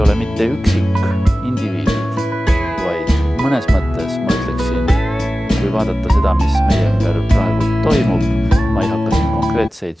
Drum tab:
HH |xxxxxxxx|xxxxxxxx|xxxxxxxx|xxxxxxxx|
SD |--o---o-|--o---o-|--o---o-|--o---o-|
BD |o---o---|o---o---|o---o---|o---o---|